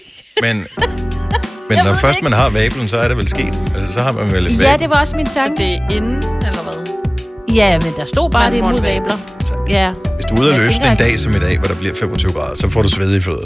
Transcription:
0.77 E1 G3 B3 D4, kick, closed hi-hat
0.83 F#4
0.98 closed hi-hat
1.11 closed hi-hat
1.31 kick
1.43 snare, clap, closed hi-hat
1.75 closed hi-hat
1.94 B1, kick, closed hi-hat
2.07 closed hi-hat
2.26 muted fingered electric bass stroke
2.39 G1, kick, closed hi-hat
2.70 snare, clap, closed hi-hat
3.03 B1, kick, closed hi-hat
3.22 kick
3.31 E1 G3 B3 D4, closed hi-hat
3.37 F#3
3.53 closed hi-hat
3.67 G1, kick, closed hi-hat
3.98 snare, clap, closed hi-hat
4.29 B1, kick, closed hi-hat
4.49 closed hi-hat
4.62 kick, closed hi-hat
4.81 muted fingered electric bass stroke
4.93 E1 D5, kick, closed hi-hat
5.13 E5
5.25 E5, snare, clap, closed hi-hat
5.57 B1 G5, kick, closed hi-hat
5.88 E1 G3 B3 D4, kick, closed hi-hat, maracas
5.94 F#4
6.22 A4 A5, closed hi-hat, maracas
6.41 kick
6.54 snare, clap, closed hi-hat, maracas
6.72 closed hi-hat
6.86 G4 G5, closed hi-hat, maracas
7.05 B1, kick
7.18 closed hi-hat, maracas
7.37 muted fingered electric bass stroke
7.49 G1 B4 B5, kick, closed hi-hat, maracas
7.81 snare, clap, closed hi-hat, maracas
8.13 B1, kick, closed hi-hat, maracas
8.32 kick
8.42 E1 G3 B3 D4, closed hi-hat, maracas
8.48 F#3
8.64 snare
8.77 G1 A4 A5, kick, closed hi-hat, maracas
9.09 snare, clap, closed hi-hat, maracas
9.27 closed hi-hat
9.40 B1 B4 B5, kick, closed hi-hat, maracas
9.73 kick, closed hi-hat, maracas
9.92 muted fingered electric bass stroke
10.04 E1 D5, kick, closed hi-hat, maracas
10.24 E5
10.36 E5, snare, clap, closed hi-hat, maracas
10.68 A1 G5, kick, closed hi-hat, maracas
10.98 D2 A3 C#4 E4, kick, closed hi-hat, maracas
11.04 F#4
11.33 closed hi-hat, maracas
11.52 kick
11.64 snare, clap, closed hi-hat, maracas
11.83 closed hi-hat
11.96 closed hi-hat, maracas
12.15 F#2, kick
12.28 closed hi-hat, maracas
12.47 muted fingered electric bass stroke
12.60 D2, kick, closed hi-hat, maracas
12.92 snare, clap, closed hi-hat, maracas

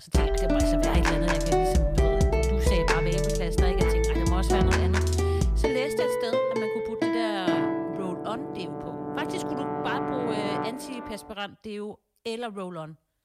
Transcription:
0.14 E1 G2 B2 D3 G3 E4 G4 E5, kick, closed hi-hat
0.38 closed hi-hat
0.49 D4
0.60 E1, closed hi-hat
0.83 G2 B2 D3 E4, closed hi-hat
0.95 E1, kick
1.06 D5, clap, closed hi-hat
1.29 clap, closed hi-hat
1.35 closed hi-hat
1.41 closed hi-hat
1.46 closed hi-hat
1.52 F#4, closed hi-hat
1.75 E1, kick, closed hi-hat
1.98 E1 G4 E5, kick, closed hi-hat
2.21 B1, kick, closed hi-hat
2.32 A4
2.43 closed hi-hat
2.66 E1 B4, kick, closed hi-hat
2.89 A4, clap, closed hi-hat
3.12 D5, closed hi-hat
3.18 closed hi-hat
3.24 closed hi-hat
3.30 closed hi-hat
3.35 closed hi-hat
3.58 E1 G4, kick, closed hi-hat
3.81 A1 A2 C3 E3 A3 A4, kick, closed hi-hat
4.04 closed hi-hat
4.15 E4
4.26 A1, closed hi-hat
4.50 A2 C3 E3 F#4, closed hi-hat
4.61 E2, kick
4.73 clap, closed hi-hat
4.95 clap, closed hi-hat
5.01 closed hi-hat
5.07 closed hi-hat
5.13 closed hi-hat
5.18 G4, closed hi-hat
5.41 A1, kick, closed hi-hat
5.64 A4
5.99 B4
6.33 C5
6.56 A4
7.02 E4
7.47 B1 G2 D3 E4

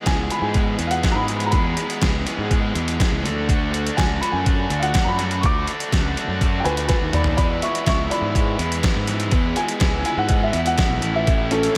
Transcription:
0.06 C#2 E2 B2 E3 G#3 B3 G#4 G#5, kick, snare, closed hi-hat
0.30 E2 B2 E3 G#3 B3 G#4 B5, closed hi-hat
0.42 G#2 G#5
0.54 E2 B2 E3 G#3 B3 G#4, kick, closed hi-hat
0.79 E2 B2 E3 G#3 B3 G#4, closed hi-hat
0.87 F5, closed hi-hat
0.91 F#5
1.03 E2 B2 E3 G#3 B3 G#4, kick, snare, closed hi-hat
1.11 G#2 A#5
1.16 B5
1.28 E2 B2 E3 G#3 B3 G#4, closed hi-hat
1.40 closed hi-hat
1.46 A#5
1.51 E2 B2 E3 G#3 B3 G#4 B5, kick, closed hi-hat
1.76 E2 B2 E3 G#3 B3 G#4, closed hi-hat
1.90 closed hi-hat
2.01 C#2 E2 B2 E3 G#3 B3 G#4, kick, snare, closed hi-hat
2.25 E2 B2 E3 G#3 B3 G#4, closed hi-hat
2.38 G#2
2.49 E2 B2 E3 G#3 B3 G#4, kick, closed hi-hat
2.73 E2 B2 E3 G#3 B3 G#4, closed hi-hat
2.88 closed hi-hat
2.98 E2 B2 E3 G#3 B3 G#4, kick, snare, closed hi-hat
3.12 C#2
3.23 D2 D3 A3 D4 F#4, closed hi-hat
3.48 D3 A3 D4 F#4, kick, closed hi-hat
3.71 D3 A3 D4 F#4, closed hi-hat
3.87 closed hi-hat
3.96 C#2 D3 A3 D4 F#4 G#5, kick, snare, closed hi-hat
4.21 D3 A3 D4 F#4 B5, closed hi-hat
4.32 F#2 G#5
4.45 D3 A3 D4 F#4, kick, closed hi-hat
4.70 D2 D3 A3 D4 F#4, closed hi-hat
4.79 F5 F#5, closed hi-hat
4.94 D3 A3 D4 F#4, kick, snare, closed hi-hat
5.04 F#2 A#5 B5
5.18 D3 A3 D4 F#4, snare, closed hi-hat
5.31 closed hi-hat
5.41 D2 D3 A3 D4 F#4 C#6, kick, closed hi-hat
5.45 D6
5.67 D3 A3 D4 F#4, closed hi-hat
5.80 closed hi-hat
5.92 C#2 D3 A3 D4 F#4, kick, snare, closed hi-hat
6.17 D3 A3 D4 F#4, closed hi-hat
6.28 F#2
6.41 D3 A3 D4 F#4, kick, closed hi-hat
6.60 G5
6.64 D2 D3 A3 D4 F#4 B4 G#5, closed hi-hat
6.77 closed hi-hat
6.88 D3 A3 D4 F#4 B4 G#5, kick, snare, closed hi-hat
7.01 D#2
7.13 D3 A3 D4 F#4 D5 B5, closed hi-hat, mid tom
7.24 floor tom
7.37 E2 B2 E3 G#3 B3 E4 D5 B5, kick, closed hi-hat
7.62 E2 B2 E3 G#3 B3 E4 E5 C#6, closed hi-hat
7.75 closed hi-hat
7.85 C#2 E2 B2 E3 G#3 B3 E4 E5 C#6, kick, snare, closed hi-hat
8.10 E2 B2 E3 G#3 B3 E4 D5 B5, closed hi-hat
8.22 G#2
8.33 E2 B2 E3 G#3 B3 E4, kick, closed hi-hat
8.57 E2 B2 E3 G#3 B3 E4, closed hi-hat
8.72 closed hi-hat
8.82 E2 B2 E3 G#3 B3 E4, kick, snare, closed hi-hat
8.96 G#2
9.07 E2 B2 E3 G#3 B3 E4, snare, closed hi-hat
9.20 closed hi-hat
9.31 E2 B2 E3 G#3 B3 E4, kick, closed hi-hat
9.55 E2 B2 E3 G#3 B3 E4 G#5, closed hi-hat
9.68 closed hi-hat
9.79 C#2 E2 B2 E3 G#3 B3 E4, kick, snare, closed hi-hat
10.04 E2 B2 E3 G#3 B3 E4 G#5, closed hi-hat
10.17 G#2 F#5
10.27 E2 B2 E3 G#3 B3 E4, kick, closed hi-hat
10.43 E5
10.53 E2 B2 E3 G#3 B3 E4, closed hi-hat
10.66 F#5, closed hi-hat
10.77 E2 B2 E3 G#3 B3 E4, kick, snare, closed hi-hat
10.89 B1
11.02 A1 A2 E3 A3 C#4 E4, closed hi-hat
11.16 E5
11.26 A2 E3 A3 C#4 E4, kick, closed hi-hat
11.51 A2 E3 A3 C#4 E4 A4, closed hi-hat
11.63 closed hi-hat

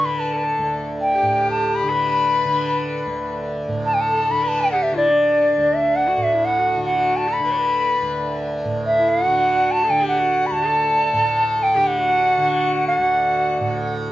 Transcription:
Already playing: D2 A2 D3 B4
0.05 B5
0.17 B4 A5
0.33 A4 B4
0.44 A4
0.58 D2
1.01 G5
1.14 G4
1.22 A2
1.51 A5
1.75 B5
1.84 D3
1.89 B4
2.45 D3
3.06 D2
3.68 A2
3.86 A5
3.94 A4 G5
4.01 A5
4.12 A4
4.30 D3 B5
4.43 B4
4.48 A5
4.61 G5
4.72 G4 F#5
4.83 E5
4.92 D3
4.96 E4 D5
5.09 D4
5.57 D2
5.74 E5
5.96 F#5
6.08 F#4
6.17 A2
6.23 E5
6.34 E4
6.45 F#5
6.58 F#4
6.77 D3
6.85 F#5
6.96 F#4
7.17 A5
7.28 A4
7.33 B5
7.39 D3
7.45 B4
7.51 C#5
7.58 B4
8.02 D2
8.65 A2
8.86 E5
8.98 E4
9.09 F5
9.22 F#4 F#5
9.27 D3
9.71 A5
9.84 A4
9.89 D3 G5
10.02 G4
10.08 F#5
10.19 F#4
10.46 B5
10.51 D2 A5
10.64 A4
11.13 A2
11.63 G5
11.75 D3 G4
11.87 F#5
11.98 F#4
12.38 D3
12.88 F#5
12.98 D2 F#4
13.60 A2

